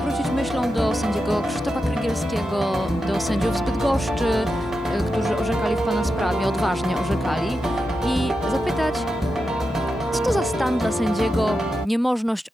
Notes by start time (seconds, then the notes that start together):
Already playing: D3 F3 B3
0.00 E4
0.10 G2 G4 B4 F5, pandeiro, shaker, surdo
0.24 C2 C3 E3 B3 D4 G4 B4 C5 E5, pandeiro, tamborim, shaker, surdo
0.37 E3 B3 D4 B4 C5 E5, pandeiro, shaker
0.50 muted cavaquinho stroke, pandeiro, tamborim
0.63 G2, pandeiro, tamborim, shaker, surdo
0.76 G2 D3 E3 B3 D4 G4 B4 C5 E5, pandeiro, shaker, surdo
0.90 B4 C5 E5, pandeiro, tamborim, shaker
1.02 E3 G4 B4 C5 E5, pandeiro, tamborim, shaker, surdo
1.15 E3 B3 D4 B4 C5 E5, pandeiro, shaker
1.29 G2 C3 E3 G4 B4 C5 E5, pandeiro, shaker, surdo
1.43 E3 B3 D4 B4 C5 E5, pandeiro, tamborim, shaker
1.56 C2, muted cavaquinho stroke, pandeiro, tamborim
1.68 B4 C5 E5, pandeiro, shaker, surdo
1.83 D2 G2 D3 E3 B3 D4, pandeiro, shaker, surdo
1.96 B4 C5 E5, pandeiro, tamborim, shaker
2.08 E2 G4 B4 C5 E5, pandeiro, shaker, surdo
2.21 E3 A3 C4 B4 C5 E5, pandeiro, shaker, surdo
2.35 F2 C3 F4 A4 C5 E5, pandeiro, tamborim, shaker, surdo
2.49 pandeiro, shaker
2.61 F4 A4 C5 E5, pandeiro, tamborim
2.74 C2 E3 A3 C4 F4 A4 C5 E5, pandeiro, tamborim, shaker
2.88 C3 E3 F3, pandeiro, shaker, surdo
3.02 E3 A3 C4 A4 C5 E5, pandeiro, tamborim, shaker
3.14 F4 A4 C5 E5, pandeiro, tamborim, shaker
3.26 C2 F3 A3 D4 A4 C5 E5, pandeiro, shaker
3.41 A#1 A#2 F3 A#4 D5 F5 A5, pandeiro, tamborim, shaker, surdo
3.55 D5 F5 A5, pandeiro, tamborim, shaker
3.67 A#4 D5 F5 A5, pandeiro, tamborim, surdo
3.79 A#1 F3 A3 D4 A#4 D5 F5 A5, pandeiro, shaker
3.94 A#1 F2 D3, pandeiro, shaker, surdo
4.08 F3 A3 D4 D5 F5 A5, pandeiro, tamborim, shaker
4.19 G3 A#4 D5 F5 A5, pandeiro, shaker
4.32 A#2 F3 C4 E4, pandeiro, shaker
4.47 A1 A2 F3 E4 A4 C5 F5, pandeiro, tamborim, shaker, surdo
4.61 pandeiro, shaker
4.72 E4 A4 C5 F5, pandeiro, tamborim, shaker
4.85 C2 F3 C4 E4 A4 C5 F5, pandeiro, tamborim, shaker
4.99 A2 A3, pandeiro, shaker, surdo
5.13 F3 C4 E4 A4 C5 F5, pandeiro, tamborim, shaker
5.24 E4 A4 C5 F5, pandeiro, tamborim
5.38 A#1 G3 A#3 F4 A4 C5 F5, pandeiro, shaker
5.52 C2 C3 A#3 F4 A#4 C5 F5, pandeiro, tamborim, shaker, surdo
5.66 A#4 C5 F5, pandeiro, tamborim, shaker
5.78 F4 A#4 C5 F5, pandeiro, tamborim, shaker, surdo
5.91 C2 G3 A#3 F4 A#4 C5 F5, pandeiro, shaker
6.05 C2 G2 A3, pandeiro, shaker, surdo
6.19 G3 A#3 F4 A#4 C5 F5, pandeiro, tamborim, shaker
6.31 G3 F4 A#4 C5 F5, pandeiro, shaker
6.43 C3 F3 A3 E4, pandeiro, shaker
6.58 C2 C3 F3 F4 A4 C5 E5, pandeiro, tamborim, shaker, surdo
6.72 pandeiro, shaker
6.83 F4 A4 C5 E5, pandeiro, tamborim, shaker
6.95 C2 F3 A3 E4 F4 A4 C5 E5, pandeiro, tamborim, shaker
7.10 C3 E3, pandeiro, shaker, surdo
7.24 A3 E4 A4 C5 E5, pandeiro, tamborim, shaker
7.36 F4 A4 C5 E5, pandeiro, tamborim
7.48 C2 A4 C5 E5, pandeiro, shaker
7.63 A#1 A#2 F3 G3 D4 F4 A#4 D5 G5, pandeiro, tamborim, shaker, surdo
7.76 A#4 D5 G5, pandeiro, tamborim, shaker
7.88 D4 A#4 D5 G5, pandeiro, tamborim, surdo
8.01 A#1 G3 D4 F4 A#4 D5 G5, pandeiro, shaker
8.16 A#1 F3 G3, pandeiro, shaker, surdo
8.29 A#4 D5 G5, pandeiro, tamborim, shaker
8.41 G3 A3 D4 F4 A#4 D5 G5, pandeiro, shaker
8.54 A#2, pandeiro, shaker
8.68 C2 C3 G3 A#3 E4 A#4 C5 E5, pandeiro, tamborim, shaker, surdo
8.83 pandeiro, shaker
8.94 G3 A#3 E4 A#4 C5 E5, pandeiro, tamborim
9.07 G2 E4 A#4 C5 E5, pandeiro, tamborim, shaker
9.22 G2 C3 A3, pandeiro, shaker, surdo
9.36 G3 A#3 E4 A#4 C5 E5, pandeiro, tamborim, shaker
9.48 E4 A#4 C5 E5, pandeiro, tamborim
9.60 C2 G3 A#3 E4 A#4 C5 E5, pandeiro, shaker
9.74 C2 C3 G3 A#3 E4 A#4 C5 E5, pandeiro, tamborim, shaker, surdo
9.88 A#4 C5 E5, pandeiro, tamborim, shaker
10.00 A#3 E4 A#4 C5 E5, pandeiro, tamborim
10.13 C2 G3 A#3 E4 A#4 C5 E5, pandeiro, shaker
10.28 G2 A2 A3, pandeiro, shaker, surdo
10.41 A#4 C5 E5, pandeiro, tamborim, shaker
10.53 G2 G3 A#3 E4 A#4 C5 E5, pandeiro
10.66 pandeiro, shaker
10.80 F2 F3 C4 D4 A4 D5 F5, pandeiro, tamborim, shaker, surdo
10.95 pandeiro, shaker
11.06 D4 A4 D5 F5, pandeiro, tamborim, shaker
11.19 C2 C4 D4 A4 D5 F5, pandeiro, tamborim, shaker
11.33 C3 F3 G3, pandeiro, shaker, surdo
11.47 C4 D4 A4 D5 F5, pandeiro, tamborim, shaker
11.59 D4 A4 D5 F5, pandeiro, tamborim
11.72 C2 D4 F4 A4 D5 F5, pandeiro, shaker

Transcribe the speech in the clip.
wrócić myślą do sędziego Krzysztofa Krygielskiego, do sędziów z Bydgoszczy, y, którzy orzekali w Pana sprawie, odważnie orzekali i zapytać, co to za stan dla sędziego niemożność